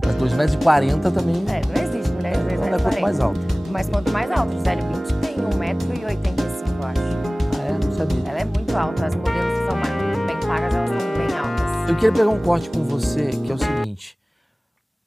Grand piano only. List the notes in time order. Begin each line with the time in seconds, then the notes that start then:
0.02 G#3 C4 D#4 F4 A#4
0.31 G#3 C4 D#4 F4 C5
0.76 G#3 C4 D#4 F4 G4
1.75 G#3 C4 D#4 F4 C5
2.33 G#3 C4 D#4 F4 A#4
2.62 G#3 C4 D#4 F4 A#4
3.05 G#3 C4 D#4 F4 A#4
3.77 D#5
4.06 G#3 C4 D#4 F4 A#4 F5
4.65 G#3 C4 D#4 F4 G#4
4.94 G#3 C4 D#4 F4 A#4
5.37 G#3 C4 D#4 F4 A#4
6.38 G#3 C4 D#4 F4 C5
6.95 G#3 C4 D#4 F4 C5
7.24 G#3 C4 D#4 F4 G#4
7.68 G#3 C4 D#4 F4 G4
8.68 G#3 C4 D#4 F4 A#4
9.25 G#3 C4 D#4 G4 A#4
9.83 G#3 C4 D#4 G4 C5
9.99 G#3 C4 D#4 G4 C5
10.41 G#3 C4 D#4 A#4 G5
10.87 G#3 C4 D#4 G4 A#4
11.15 G#3 C4 D#4 G4 A#4
12.14 G#3 C4 D#4 G4 A#4
13.02 G#3 C4 D#4 G4 C5
13.60 G#3 C#4 D#4 F4 C5